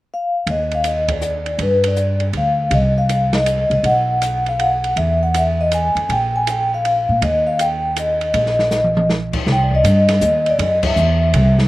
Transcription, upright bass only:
0.46 D#2
1.58 G2
2.33 D2
2.71 C2
3.70 C2
3.83 B1
4.96 E2
5.95 F2
6.09 A#1
7.09 A#2
7.21 D#2
8.34 A#1
9.46 C2
9.84 G2
10.21 D#2
10.59 F#2
10.96 E2
11.34 C2

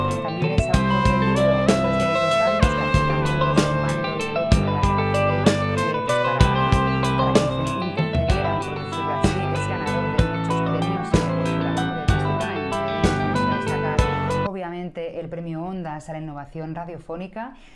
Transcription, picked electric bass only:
Already playing: G1
0.74 C2
1.06 C2
2.63 D2
2.94 D2
4.52 G1
4.83 G1
6.41 C2
6.72 C2
8.30 G1
9.24 G1
9.87 G1
10.19 A1
11.14 A1
12.09 G1
13.04 G1
13.67 G1
13.99 F#1

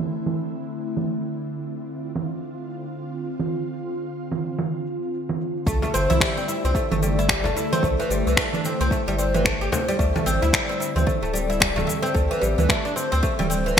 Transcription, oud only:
5.67 A3
5.83 A3
5.94 C4
6.10 E4
6.21 G3
6.37 C4
6.48 E4
6.65 C4
6.76 A3
6.92 A3
7.03 G3
7.19 E4
7.30 G3
7.45 A3
7.57 E4
7.73 C4
7.84 A3
8.00 E3
8.10 G3
8.27 E3
8.38 A3
8.54 D4
8.65 C4
8.81 C4
8.92 A3
9.08 G3
9.19 C4
9.34 E3
9.45 A3
9.61 G4
9.72 C4
9.88 G3
9.99 A3
10.16 A3
10.26 C4
10.42 E4
10.53 G3
10.69 C4
10.80 E4
10.96 C4
11.07 A3
11.23 A3
11.33 G3
11.50 E4
11.60 G3
11.76 A3
11.87 E4
12.03 C4
12.14 A3
12.31 E3
12.41 G3
12.58 E3
12.69 A3
12.85 D4
12.96 C4
13.12 C4
13.23 A3
13.39 G3
13.50 C4
13.66 E3

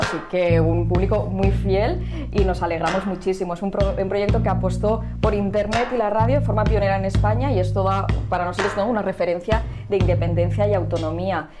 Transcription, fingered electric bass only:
0.02 muted fingered electric bass stroke
0.50 A1
1.44 A#1
4.30 A#1
5.74 muted fingered electric bass stroke
6.20 A1
7.15 G#1
10.01 G#1

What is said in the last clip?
Así que un público muy fiel y nos alegramos muchísimo. Es un, proyecto que apostó por Internet y la radio de forma pionera en España y es toda, para nosotros ¿no? una referencia de independencia y autonomía.